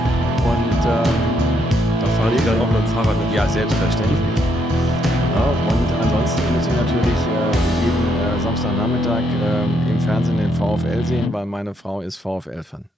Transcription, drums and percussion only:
0.05 kick, tambourine
0.23 tambourine
0.38 kick, open hi-hat, tambourine
0.56 tambourine
0.72 kick, tambourine
0.89 tambourine
1.05 snare, open hi-hat, tambourine
1.23 tambourine
1.39 tambourine
1.71 kick, open hi-hat, tambourine
2.06 tambourine
2.22 tambourine
2.38 snare, open hi-hat, tambourine
2.55 tambourine
2.71 kick, tambourine
2.89 tambourine
3.04 kick, open hi-hat, tambourine
3.21 tambourine
3.37 kick, tambourine
3.70 snare, open hi-hat, tambourine
3.87 tambourine
4.04 tambourine
4.37 kick, open hi-hat, tambourine
4.53 tambourine
4.70 tambourine
4.87 tambourine
5.03 snare, open hi-hat, tambourine
5.20 tambourine
5.37 kick, tambourine
5.53 tambourine
5.69 kick, open hi-hat, tambourine
5.86 tambourine
6.02 tambourine
6.19 tambourine
6.37 snare, open hi-hat, tambourine
6.53 tambourine
6.70 tambourine
6.87 tambourine
7.03 kick, snare, tambourine
7.53 kick, crash, tambourine

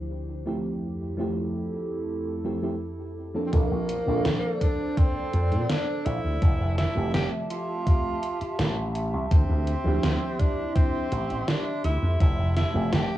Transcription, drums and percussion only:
3.53 kick, closed hi-hat
3.89 closed hi-hat
4.25 snare, closed hi-hat
4.61 kick, closed hi-hat
4.97 kick, closed hi-hat
5.34 closed hi-hat
5.52 closed hi-hat
5.70 snare, closed hi-hat
6.06 closed hi-hat
6.42 kick, closed hi-hat
6.78 snare, closed hi-hat
7.14 snare, closed hi-hat
7.50 closed hi-hat
7.87 kick, closed hi-hat
8.23 closed hi-hat
8.41 closed hi-hat
8.59 snare, closed hi-hat
8.95 closed hi-hat
9.31 kick, closed hi-hat
9.67 closed hi-hat
10.03 snare, closed hi-hat
10.40 kick, closed hi-hat
10.76 kick, closed hi-hat
11.12 closed hi-hat
11.30 closed hi-hat
11.48 snare, closed hi-hat
11.84 closed hi-hat
12.20 kick, closed hi-hat
12.57 snare, closed hi-hat
12.93 snare, closed hi-hat

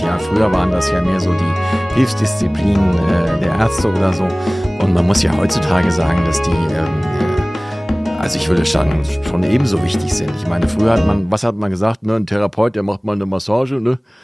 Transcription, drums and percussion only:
0.02 high conga
0.20 high conga
0.36 high conga
0.70 high conga
0.87 high conga
1.05 high conga
1.22 high conga
1.39 high conga
1.56 high conga
1.73 high conga
1.90 high conga
2.07 high conga
2.24 high conga
2.41 high conga
2.76 high bongo, high conga
2.93 high conga
3.10 high bongo, high conga
3.44 high bongo, high conga
3.62 high conga
3.78 high bongo, low bongo, high conga
3.96 high conga
4.12 high bongo, high conga
4.30 high bongo, high conga
4.47 high bongo, high conga
4.64 high bongo, high conga
4.81 high bongo, high conga
4.98 high conga
5.15 high bongo, low bongo, high conga
5.32 high bongo, high conga
5.49 high bongo
5.66 high conga
5.83 high bongo, high conga
6.18 high bongo, high conga
6.35 high conga
6.52 high bongo, low bongo, high conga
6.69 high conga
6.86 high bongo, high conga
7.03 high bongo, high conga
7.20 high bongo, high conga
7.38 high bongo, high conga
7.55 high bongo, high conga
7.72 high conga
7.89 high bongo, low bongo, high conga
8.06 high bongo, high conga
8.23 high bongo, high conga
8.40 high conga
8.57 high bongo, high conga
8.91 high bongo, high conga
9.09 high conga
9.26 high bongo, low bongo, high conga
9.43 high conga
9.60 high bongo, high conga
9.77 high bongo, high conga
9.94 high bongo, high conga
10.11 high bongo, high conga
10.28 high bongo, high conga
10.46 high conga
10.62 high bongo, low bongo, high conga
10.80 high bongo
10.97 low bongo, low conga

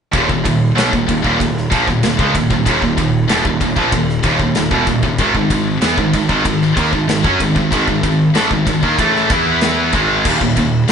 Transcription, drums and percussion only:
0.13 kick, ride
0.29 kick
0.45 kick, ride
0.78 snare, ride
0.93 kick
1.09 kick, ride
1.24 kick
1.40 kick, ride
1.57 snare
1.72 kick, ride
1.88 kick
2.03 snare, ride
2.19 kick
2.35 kick, ride
2.51 kick
2.66 kick, ride
2.82 kick
2.98 kick, ride
3.29 snare, ride
3.45 kick
3.61 kick, ride
3.77 kick
3.92 kick, ride
4.09 snare
4.23 kick, ride
4.40 kick
4.55 snare, ride
4.71 kick
4.87 kick, ride
5.03 kick
5.18 kick, ride
5.35 kick
5.50 kick, ride
5.82 snare, ride
5.98 kick
6.13 kick, ride
6.29 kick
6.45 kick, ride
6.62 snare
6.77 kick, ride
6.93 kick
7.09 snare, ride
7.24 kick
7.40 kick, ride
7.56 kick
7.72 kick, ride
7.88 kick
8.03 kick, ride
8.35 snare, ride
8.51 kick
8.67 kick, ride
8.83 kick
8.99 kick, ride
9.16 snare
9.30 kick, ride
9.61 snare, ride
9.93 kick, ride
10.25 kick, crash
10.41 kick
10.57 kick, ride
10.88 ride

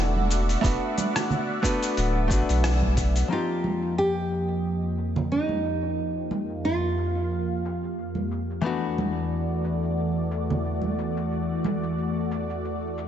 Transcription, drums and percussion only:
0.16 high conga
0.31 open hi-hat, shaker
0.49 open hi-hat, shaker
0.64 kick, open hi-hat, shaker
0.98 open hi-hat, high conga, shaker
1.16 cross-stick, open hi-hat, shaker
1.30 low conga, shaker
1.64 kick, open hi-hat, shaker
1.83 open hi-hat, shaker
1.97 open hi-hat, shaker
2.30 kick, open hi-hat, shaker
2.49 open hi-hat, shaker
2.64 cross-stick, open hi-hat, shaker
2.82 kick, high conga
2.97 kick, open hi-hat, shaker
3.16 open hi-hat, shaker
3.31 shaker
3.64 high conga, shaker
3.83 shaker
4.31 shaker
4.49 shaker
4.65 shaker
4.97 shaker
5.16 low conga, shaker
5.31 shaker
5.49 high conga
5.64 shaker
5.83 shaker
5.98 shaker
6.31 high conga, shaker
6.49 shaker
6.64 shaker
6.98 shaker
7.16 shaker
7.31 shaker
7.65 shaker
7.83 shaker
7.99 shaker
8.15 high conga
8.31 shaker
8.50 shaker
8.98 high conga, shaker
9.16 shaker
9.32 shaker
9.64 shaker
9.83 shaker
9.98 shaker
10.31 shaker
10.50 low conga, shaker
10.65 shaker
10.82 high conga
10.98 shaker
11.17 shaker
11.32 shaker
11.64 high conga, shaker
11.83 shaker
11.98 shaker
12.31 shaker
12.50 shaker
12.65 shaker
12.98 shaker

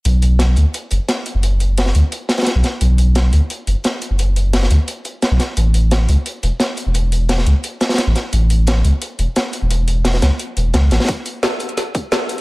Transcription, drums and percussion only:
0.05 closed hi-hat
0.22 closed hi-hat
0.39 snare, closed hi-hat
0.56 closed hi-hat
0.74 closed hi-hat
0.91 closed hi-hat
1.08 snare, closed hi-hat
1.26 closed hi-hat
1.43 closed hi-hat
1.60 closed hi-hat
1.78 snare, closed hi-hat, open hi-hat
1.86 snare
1.95 closed hi-hat
2.12 closed hi-hat
2.29 snare, closed hi-hat
2.38 snare, closed hi-hat
2.41 snare, closed hi-hat
2.46 snare, closed hi-hat
2.64 snare, closed hi-hat
2.81 closed hi-hat
2.98 closed hi-hat
3.15 snare, closed hi-hat
3.33 closed hi-hat
3.50 closed hi-hat
3.67 closed hi-hat
3.84 snare, closed hi-hat
4.02 closed hi-hat
4.19 closed hi-hat
4.36 closed hi-hat
4.53 snare, closed hi-hat, open hi-hat
4.63 snare
4.70 closed hi-hat
4.88 closed hi-hat
5.05 closed hi-hat
5.22 snare, closed hi-hat
5.39 snare, closed hi-hat
5.57 closed hi-hat
5.74 closed hi-hat
5.91 snare, closed hi-hat
6.09 closed hi-hat
6.26 closed hi-hat
6.43 closed hi-hat
6.60 snare, closed hi-hat
6.77 closed hi-hat
6.94 closed hi-hat
7.12 closed hi-hat
7.29 snare, closed hi-hat, open hi-hat
7.38 snare
7.46 closed hi-hat
7.64 closed hi-hat
7.81 snare, closed hi-hat
7.89 snare, closed hi-hat
7.94 snare, closed hi-hat
7.98 snare, closed hi-hat
8.15 snare, closed hi-hat
8.33 closed hi-hat
8.50 closed hi-hat
8.67 snare, closed hi-hat
8.85 closed hi-hat
9.02 closed hi-hat
9.19 closed hi-hat
9.36 snare, closed hi-hat
9.53 closed hi-hat
9.71 closed hi-hat
9.88 closed hi-hat
10.05 snare, closed hi-hat, open hi-hat
10.14 snare
10.22 snare, closed hi-hat
10.39 closed hi-hat
10.57 closed hi-hat
10.74 snare, closed hi-hat
10.91 snare, closed hi-hat
11.00 snare, closed hi-hat
11.04 snare, closed hi-hat
11.09 kick, closed hi-hat
11.26 closed hi-hat
11.43 snare, closed hi-hat
11.60 closed hi-hat
11.69 closed hi-hat
11.77 snare, closed hi-hat
11.95 kick, closed hi-hat
12.12 snare, closed hi-hat
12.29 closed hi-hat

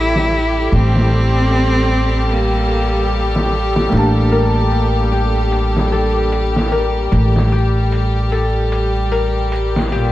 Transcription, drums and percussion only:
0.16 snare
0.31 closed hi-hat
0.72 closed hi-hat
0.96 snare
1.12 closed hi-hat
1.51 closed hi-hat
1.92 closed hi-hat
2.31 closed hi-hat
2.71 closed hi-hat
3.11 closed hi-hat
3.36 snare
3.52 closed hi-hat
3.76 snare
3.92 closed hi-hat
4.32 closed hi-hat
4.55 closed hi-hat
4.72 closed hi-hat
5.12 closed hi-hat
5.52 closed hi-hat
5.77 snare
5.92 closed hi-hat
6.32 closed hi-hat
6.56 snare
6.72 closed hi-hat
7.12 closed hi-hat
7.36 snare
7.52 closed hi-hat
7.92 closed hi-hat
8.32 closed hi-hat
8.72 closed hi-hat
9.12 closed hi-hat
9.52 closed hi-hat
9.76 snare
9.92 closed hi-hat

